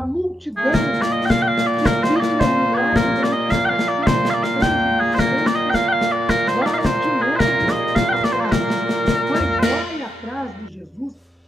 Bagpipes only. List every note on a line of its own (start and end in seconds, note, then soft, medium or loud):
0.57 9.80 A#2 medium
0.57 9.80 A#3 medium
0.57 0.74 G#4 medium
0.74 1.01 A#4 medium
1.01 1.12 D5 medium
1.12 1.25 D#5 medium
1.25 1.30 G5 medium
1.30 1.42 F5 loud
1.42 1.48 G5 medium
1.48 1.66 F5 loud
1.66 1.86 D5 medium
1.86 2.03 A#4 medium
2.03 2.16 C5 medium
2.16 2.20 D#5 medium
2.20 2.39 D5 medium
2.39 2.74 C5 medium
2.74 2.96 G#4 medium
2.74 2.77 D5 medium
2.96 3.23 A#4 loud
3.23 3.33 D5 medium
3.33 3.50 D#5 medium
3.50 3.65 F5 loud
3.65 3.69 G5 loud
3.69 3.88 F5 loud
3.88 4.03 D5 medium
4.03 4.30 C5 medium
4.03 4.06 F5 medium
4.30 4.43 D5 medium
4.30 4.34 F5 medium
4.43 4.62 F5 medium
4.62 5.00 G5 loud
5.00 5.14 G#4 medium
5.14 5.19 C5 medium
5.19 5.46 A#4 medium
5.46 5.55 D5 medium
5.55 5.70 D#5 medium
5.70 5.75 G5 medium
5.75 5.88 F5 loud
5.88 5.92 G5 loud
5.92 6.12 F5 loud
6.12 6.29 D5 medium
6.29 6.48 A#4 medium
6.48 6.62 C5 medium
6.62 6.74 D5 medium
6.62 6.66 F5 medium
6.74 6.78 F5 medium
6.78 6.85 D5 medium
6.85 7.22 C5 loud
7.22 7.36 G#4 medium
7.36 7.69 A#4 medium
7.36 7.39 C5 medium
7.70 7.75 D#5 medium
7.75 7.95 D#5 medium
7.95 8.09 F5 loud
8.09 8.24 F5 medium
8.09 8.13 G5 medium
8.24 8.32 D5 loud
8.32 8.40 C5 medium
8.40 8.44 D5 medium
8.44 8.51 C5 medium
8.51 9.59 A#4 medium
9.59 9.63 C5 medium
9.63 9.80 A#4 medium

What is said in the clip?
multidão que vira o milagre da multiplicação dos pães e dos peixes vai de novo atrás de Jesus. Mas vai atrás de Jesus